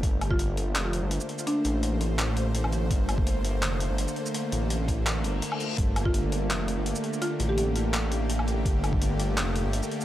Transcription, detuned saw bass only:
X:1
M:4/4
L:1/16
Q:1/4=167
K:Gm
V:1 name="Detuned saw bass" clef=bass
G,,,8 F,,,3 G,,,2 z3 | z2 A,,,12- A,,,2 | G,,,8 F,,,3 G,,,2 z3 | z2 A,,,8 G,,,2 z4 |
G,,,8 F,,,3 G,,,2 z3 | z2 A,,,12- A,,,2 | G,,,8 F,,,3 G,,,2 z3 |]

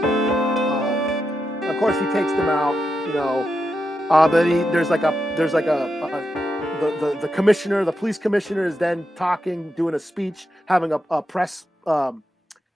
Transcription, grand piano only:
X:1
M:4/4
L:1/8
Q:1/4=114
K:Gdor
V:1 name="Grand piano"
[A,CDFc] [A,CDFc]3 z3 [DGB]- | [DGB] [DGB]3 z4 | [A,CDFc] [A,CDFc]3 z4 | [DFB] [DFB]3 z4 |
[A,CDFc] [A,CDFc]3 z3 [B,DG]- | [B,DG] [B,DFG]3 [F,A,DEA]3 z |]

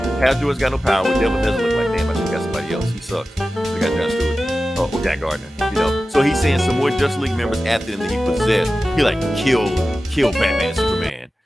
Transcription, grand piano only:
X:1
M:4/4
L:1/8
Q:"Swing" 1/4=216
K:Cmix
V:1 name="Grand piano"
[G,B,CEFABd] z6 z | [G,CFB] z6 [F,B,EA]- | [F,B,EA]2 z [F,B,EA] z4 | z3 [A,DGc] z4 |
z3 [G,CFB] z4 | z4 z [G,CFB]3 | z4 z [=B,EA^c]3 | [K:Dlyd] z3 [B,EAc] z4 |
z2 [A,DGB]3 z [B,EAc] z | z3 [CFBd] z4 |]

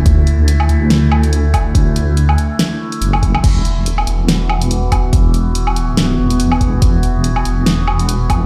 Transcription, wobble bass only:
X:1
M:4/4
L:1/8
Q:"Swing 16ths" 1/4=142
K:Dmix
V:1 name="Wobble bass" clef=bass
D,,3 D,,4 D,,- | D,,3 z3 F,,,2 | E,,,3 E,,,4 E,,,- | E,,,4- E,,, E,,,3 |
E,,,3 E,,,4 E,,, |]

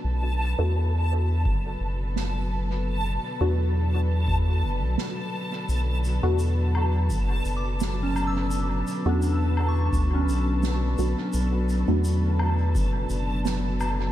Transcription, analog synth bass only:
X:1
M:4/4
L:1/16
Q:"Swing 16ths" 1/4=85
K:Bm
V:1 name="Analog synth bass" clef=bass
B,,,3 E,,4- E,, F,,,2 F,,,6- | F,,,2 z E,,6- E,, F,,, B,,, z4 | B,,,3 E,,4- E,, F,,,2 F,,,6- | F,,,2 z E,,4- E,, D,,2 B,,,4 B,,, z |
B,,,3 E,,4- E,, F,,,2 F,,,6 |]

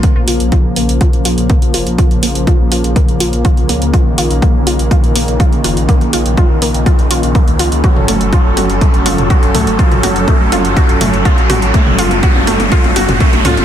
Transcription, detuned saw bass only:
X:1
M:4/4
L:1/16
Q:1/4=123
K:Bbm
V:1 name="Detuned saw bass" clef=bass
z B,,, B,,, B,,, z B,,, B,,, B,,, z B,,, B,,, B,,, z B,,, F,,, B,,, | z B,,, B,,, B,,, z B,,, B,,, B,,, z B,,, B,,, B,,, z D,, D,, D,, | z B,,, B,,, B,,, z B,,, B,,, B,,, z B,,, B,,, B,,, z B,,, F,,, B,,, | z B,,, B,,, B,,, z B,,, B,,, B,,, z B,,, B,,, B,,, z D,, D,, D,, |
z G,,, G,,, G,,, z G,,, G,,, G,,, z G,,, G,,, G,,, z G,,, D,, G,,, | z G,,, G,,, G,,, z G,,, G,,, G,,, z G,,, G,,, G,,, z =A,,, A,,, A,,, | z G,,, G,,, G,,, z G,,, G,,, G,,, z G,,, G,,, G,,, z G,,, D,, G,,, |]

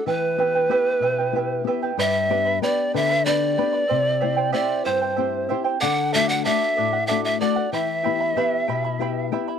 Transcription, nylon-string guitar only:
X:1
M:6/8
L:1/8
Q:3/8=63
K:Em
V:1 name="Nylon-string guitar"
E, [B,EG] [B,EG] B,, [B,EG] [B,EG] | G,, [B,DG] [B,DG] D, [B,DG] [B,DG] | C, [CEG] [CEG] G,, [CEG] [CEG] | D, [A,DF] [A,DF] A,, [A,DF] [A,DF] |
E, [B,EG] [B,EG] B,, [B,EG] [B,EG] |]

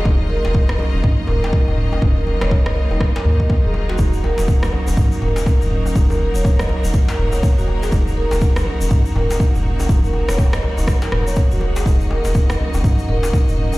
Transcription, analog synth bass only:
X:1
M:4/4
L:1/16
Q:"Swing 16ths" 1/4=122
K:Ebm
V:1 name="Analog synth bass" clef=bass
E,,,3 E,,,3 z E,,, z2 E,,,3 E,,,3 | E,,,3 E,,,3 z E,,, z2 E,,3 E,,,3 | E,,,3 E,,,3 z E,,, z2 E,,,3 E,,,3 | E,,,3 E,,,3 z E,,, z2 E,,,3 E,,,3 |
E,,,3 E,,,3 z E,,, z2 E,,,3 E,,,3 | E,,,3 E,,,3 z E,,, z2 E,,,3 E,,,3 | E,,,3 E,,,3 z E,,, z2 E,,,3 E,,,3 |]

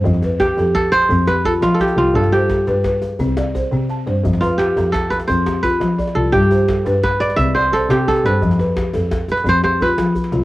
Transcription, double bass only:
X:1
M:12/8
L:1/8
Q:3/8=115
K:Flyd
V:1 name="Double bass" clef=bass
F,,3 F,,3 F,,3 F, z C,, | G,,3 G,,3 C,,3 C, z G,, | F,,3 F,,3 F,,3 F, z C,, | G,,3 G,,3 C,,3 C, z G,, |
F,,3 F,,3 F,,3 F, z C,, |]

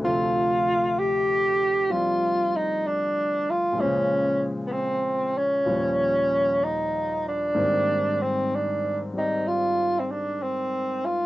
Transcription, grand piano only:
X:1
M:4/4
L:1/16
Q:"Swing" 1/4=64
K:Dphr
V:1 name="Grand piano"
_G z12 z3 | z16 | z16 |]
V:2 name="Grand piano" clef=bass
[D,,C,F,A,C]8 [F,G,Cd]8 | [B,,_D,F,_A,c]8 [E,,B,,F,G,c_d]8 | [_A,,E,G,B,C]6 [G,Cd]8- [G,Cd]2 |]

